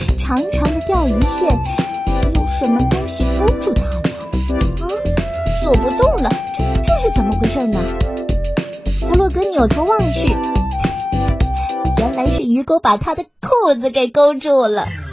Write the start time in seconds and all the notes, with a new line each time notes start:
0.08 C2, kick, closed hi-hat
0.25 closed hi-hat
0.37 D5, closed hi-hat
0.53 C2, closed hi-hat
0.65 E5, snare, clap
0.81 closed hi-hat
0.93 B1 B4 D5, open hi-hat
1.09 C4 E4 G4 B4 D5, closed hi-hat
1.21 A5, kick, closed hi-hat
1.38 closed hi-hat
1.50 C2, kick, closed hi-hat
1.65 G5, closed hi-hat
1.79 snare, clap
1.94 closed hi-hat
2.06 G1 C4 E4 G4 B4 D5, open hi-hat
2.22 E5, kick, closed hi-hat
2.35 C2 G5, kick, closed hi-hat
2.50 B4 D5, closed hi-hat
2.63 C4 E4 G4 B4 D5, closed hi-hat
2.79 C2, closed hi-hat
2.91 C4 E4 G4 B4 D5 E5, snare, clap
3.08 closed hi-hat
3.20 B1 C4 E4 G4 B4 D5, open hi-hat
3.36 closed hi-hat
3.48 D5, kick, closed hi-hat
3.64 closed hi-hat
3.76 C2, kick, closed hi-hat
3.92 closed hi-hat
4.05 snare, clap
4.20 closed hi-hat
4.33 C2, open hi-hat
4.48 C4 E4 G4 B4 D5, closed hi-hat
4.61 F1, kick, closed hi-hat
4.77 closed hi-hat
4.89 D5, closed hi-hat
5.05 F1, closed hi-hat
5.18 E5, snare, clap
5.33 closed hi-hat
5.45 E1 A4, open hi-hat
5.61 C4 F4 G4 A4 E5, closed hi-hat
5.74 A5, kick, closed hi-hat
5.90 closed hi-hat
6.02 F1, kick, closed hi-hat
6.12 F#5
6.18 G5, closed hi-hat
6.31 snare, clap
6.47 closed hi-hat
6.58 C2 C4 F4 G4 A4 E5, open hi-hat
6.75 E5, kick, closed hi-hat
6.88 F1 G5, kick, closed hi-hat
7.03 A4 E5, closed hi-hat
7.15 C4 F4 G4 A4 E5, kick, closed hi-hat
7.31 F1, closed hi-hat
7.43 C4 F4 G4 A4 E5, snare, clap
7.60 closed hi-hat
7.72 E1 C4 F4 G4 A4 E5, open hi-hat
7.88 closed hi-hat
8.00 D5, kick, closed hi-hat
8.17 closed hi-hat
8.29 F1, kick, closed hi-hat
8.44 closed hi-hat
8.57 snare, clap
8.73 closed hi-hat
8.86 G1, open hi-hat
9.01 C4 F4 G4 A4 E5, closed hi-hat
9.14 C2, kick, closed hi-hat
9.30 closed hi-hat
9.42 D5, closed hi-hat
9.58 C2, closed hi-hat
9.71 E5, snare, clap
9.87 closed hi-hat
9.99 B1 B4 D5, open hi-hat
10.15 C4 E4 G4 B4 C#5, closed hi-hat
10.22 D5
10.27 A#5, kick, closed hi-hat
10.32 A5
10.44 closed hi-hat
10.55 C2, kick, closed hi-hat
10.71 G5, closed hi-hat
10.85 snare, clap
11.00 closed hi-hat
11.12 G1 C4 E4 G4 B4 D5, open hi-hat
11.28 E5, kick, closed hi-hat
11.40 C2 G5, kick, closed hi-hat
11.56 B4 D5, closed hi-hat
11.69 C4 E4 G4 B4 D5, closed hi-hat
11.84 C2, closed hi-hat
11.97 C4 E4 G4 B4 D5 E5, snare, clap
12.13 closed hi-hat
12.25 B1 C4 E4 G4 B4 D5, open hi-hat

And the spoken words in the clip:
长长的钓鱼线。”有什么东西勾住他了？啊，走不动了！这这是怎么回事呢？弗洛格扭头望去，原来是鱼钩把他的裤子给勾住了。